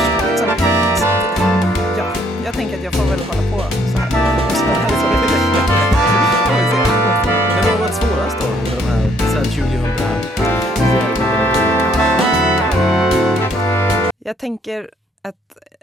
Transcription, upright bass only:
0, 0, Header, 1, 3, 480
1, 0, Start_track
1, 0, Key_signature, 1, "major"
1, 0, Tempo, 391645
1, 1190, Time_signature, 4, 2, 24, 8
1, 17288, End_track
2, 0, Start_track
2, 0, Title_t, "Upright bass"
2, 0, Program_c, 0, 32
2, 0, Note_on_c, 0, 38, 107
2, 208, Note_off_c, 0, 38, 0
2, 232, Note_on_c, 0, 40, 94
2, 697, Note_off_c, 0, 40, 0
2, 714, Note_on_c, 0, 41, 94
2, 1178, Note_off_c, 0, 41, 0
2, 1192, Note_on_c, 0, 43, 96
2, 1477, Note_off_c, 0, 43, 0
2, 1672, Note_on_c, 0, 42, 109
2, 2137, Note_off_c, 0, 42, 0
2, 2144, Note_on_c, 0, 41, 88
2, 2613, Note_off_c, 0, 41, 0
2, 2634, Note_on_c, 0, 40, 93
2, 3098, Note_off_c, 0, 40, 0
2, 3110, Note_on_c, 0, 38, 90
2, 3577, Note_off_c, 0, 38, 0
2, 3589, Note_on_c, 0, 36, 105
2, 3876, Note_off_c, 0, 36, 0
2, 4069, Note_on_c, 0, 31, 84
2, 4536, Note_off_c, 0, 31, 0
2, 4552, Note_on_c, 0, 35, 94
2, 5017, Note_off_c, 0, 35, 0
2, 5033, Note_on_c, 0, 36, 99
2, 5498, Note_off_c, 0, 36, 0
2, 5507, Note_on_c, 0, 38, 104
2, 5666, Note_off_c, 0, 38, 0
2, 5666, Note_on_c, 0, 36, 59
2, 5819, Note_off_c, 0, 36, 0
2, 5826, Note_on_c, 0, 34, 70
2, 5978, Note_off_c, 0, 34, 0
2, 5990, Note_on_c, 0, 40, 87
2, 6457, Note_off_c, 0, 40, 0
2, 6473, Note_on_c, 0, 41, 91
2, 6938, Note_off_c, 0, 41, 0
2, 6952, Note_on_c, 0, 43, 100
2, 7412, Note_off_c, 0, 43, 0
2, 7420, Note_on_c, 0, 45, 110
2, 7710, Note_off_c, 0, 45, 0
2, 7908, Note_on_c, 0, 47, 88
2, 8376, Note_off_c, 0, 47, 0
2, 8388, Note_on_c, 0, 45, 99
2, 8855, Note_off_c, 0, 45, 0
2, 8862, Note_on_c, 0, 43, 99
2, 9332, Note_off_c, 0, 43, 0
2, 9342, Note_on_c, 0, 41, 99
2, 9812, Note_off_c, 0, 41, 0
2, 9824, Note_on_c, 0, 38, 93
2, 10293, Note_off_c, 0, 38, 0
2, 10299, Note_on_c, 0, 36, 94
2, 10771, Note_off_c, 0, 36, 0
2, 10785, Note_on_c, 0, 35, 94
2, 11254, Note_off_c, 0, 35, 0
2, 11268, Note_on_c, 0, 33, 105
2, 11735, Note_off_c, 0, 33, 0
2, 11743, Note_on_c, 0, 28, 91
2, 12213, Note_off_c, 0, 28, 0
2, 12229, Note_on_c, 0, 32, 91
2, 12515, Note_off_c, 0, 32, 0
2, 12711, Note_on_c, 0, 33, 94
2, 12997, Note_off_c, 0, 33, 0
2, 13188, Note_on_c, 0, 35, 107
2, 13475, Note_off_c, 0, 35, 0
2, 13672, Note_on_c, 0, 36, 81
2, 14138, Note_off_c, 0, 36, 0
2, 14147, Note_on_c, 0, 40, 90
2, 14615, Note_off_c, 0, 40, 0
2, 14628, Note_on_c, 0, 38, 103
2, 15096, Note_off_c, 0, 38, 0
2, 15105, Note_on_c, 0, 40, 97
2, 15575, Note_off_c, 0, 40, 0
2, 15592, Note_on_c, 0, 42, 94
2, 16058, Note_off_c, 0, 42, 0
2, 16072, Note_on_c, 0, 44, 93
2, 16538, Note_off_c, 0, 44, 0
2, 16557, Note_on_c, 0, 43, 91
2, 17021, Note_off_c, 0, 43, 0
2, 17034, Note_on_c, 0, 41, 105
2, 17288, Note_off_c, 0, 41, 0
2, 17288, End_track
3, 0, Start_track
3, 0, Title_t, "Muted upright bass strokes"
3, 1489, Note_on_c, 9, 29, 41
3, 1611, Note_off_c, 9, 29, 0
3, 7734, Note_on_c, 9, 29, 47
3, 7857, Note_off_c, 9, 29, 0
3, 12527, Note_on_c, 9, 29, 52
3, 12650, Note_off_c, 9, 29, 0
3, 13019, Note_on_c, 9, 29, 41
3, 13142, Note_off_c, 9, 29, 0
3, 17288, End_track
0, 0, End_of_file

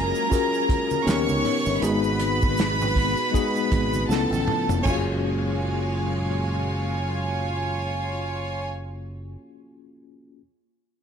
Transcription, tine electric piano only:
0, 0, Header, 1, 2, 480
1, 0, Start_track
1, 0, Key_signature, 6, "major"
1, 0, Tempo, 758534
1, 1155, Time_signature, 4, 2, 24, 8
1, 6974, End_track
2, 0, Start_track
2, 0, Title_t, "Tine electric piano"
2, 0, Program_c, 0, 4
2, 0, Control_c, 0, 64, 127
2, 0, Note_on_c, 0, 61, 92
2, 0, Note_on_c, 0, 65, 78
2, 0, Note_on_c, 0, 66, 80
2, 0, Note_on_c, 0, 68, 79
2, 0, Note_on_c, 0, 70, 101
2, 111, Note_off_c, 0, 61, 0
2, 115, Note_off_c, 0, 65, 0
2, 116, Note_off_c, 0, 66, 0
2, 120, Note_off_c, 0, 68, 0
2, 123, Note_off_c, 0, 70, 0
2, 189, Note_on_c, 0, 61, 85
2, 191, Note_on_c, 0, 65, 83
2, 198, Note_on_c, 0, 66, 81
2, 201, Note_on_c, 0, 68, 77
2, 209, Note_on_c, 0, 70, 101
2, 659, Note_off_c, 0, 61, 0
2, 659, Note_on_c, 0, 59, 89
2, 667, Note_on_c, 0, 61, 87
2, 669, Note_on_c, 0, 63, 80
2, 672, Note_off_c, 0, 70, 0
2, 673, Note_off_c, 0, 65, 0
2, 674, Note_on_c, 0, 67, 86
2, 676, Note_off_c, 0, 66, 0
2, 678, Note_off_c, 0, 68, 0
2, 680, Note_on_c, 0, 70, 100
2, 684, Control_c, 0, 64, 0
2, 785, Control_c, 0, 64, 127
2, 1107, Note_off_c, 0, 59, 0
2, 1111, Note_off_c, 0, 61, 0
2, 1112, Note_off_c, 0, 63, 0
2, 1114, Note_off_c, 0, 67, 0
2, 1117, Note_off_c, 0, 70, 0
2, 1141, Note_on_c, 0, 56, 89
2, 1146, Note_on_c, 0, 59, 78
2, 1151, Note_on_c, 0, 63, 83
2, 1155, Note_on_c, 0, 66, 82
2, 1161, Note_on_c, 0, 68, 101
2, 1163, Control_c, 0, 64, 0
2, 1274, Control_c, 0, 64, 127
2, 2027, Note_off_c, 0, 56, 0
2, 2030, Note_off_c, 0, 59, 0
2, 2032, Note_off_c, 0, 63, 0
2, 2034, Note_off_c, 0, 66, 0
2, 2037, Note_off_c, 0, 68, 0
2, 2097, Note_on_c, 0, 56, 80
2, 2104, Note_on_c, 0, 59, 78
2, 2107, Note_on_c, 0, 63, 81
2, 2112, Note_on_c, 0, 66, 79
2, 2116, Note_on_c, 0, 68, 105
2, 2577, Note_off_c, 0, 59, 0
2, 2584, Note_on_c, 0, 59, 86
2, 2586, Note_off_c, 0, 56, 0
2, 2590, Note_on_c, 0, 61, 81
2, 2591, Note_off_c, 0, 63, 0
2, 2593, Note_off_c, 0, 66, 0
2, 2594, Note_on_c, 0, 64, 74
2, 2595, Note_off_c, 0, 68, 0
2, 2598, Note_on_c, 0, 65, 76
2, 2603, Control_c, 0, 64, 0
2, 2604, Note_on_c, 0, 69, 102
2, 2697, Control_c, 0, 64, 127
2, 3029, Note_off_c, 0, 59, 0
2, 3029, Note_on_c, 0, 58, 78
2, 3032, Note_off_c, 0, 61, 0
2, 3034, Note_off_c, 0, 64, 0
2, 3036, Note_off_c, 0, 65, 0
2, 3039, Note_off_c, 0, 69, 0
2, 3050, Note_on_c, 0, 61, 68
2, 3072, Note_on_c, 0, 65, 74
2, 3081, Control_c, 0, 64, 0
2, 3094, Note_on_c, 0, 66, 70
2, 3115, Note_on_c, 0, 68, 80
2, 3210, Control_c, 0, 64, 127
2, 5896, Note_off_c, 0, 58, 0
2, 5907, Note_off_c, 0, 61, 0
2, 5918, Note_off_c, 0, 65, 0
2, 5929, Note_off_c, 0, 66, 0
2, 5939, Note_off_c, 0, 68, 0
2, 6586, Control_c, 0, 64, 0
2, 6974, End_track
0, 0, End_of_file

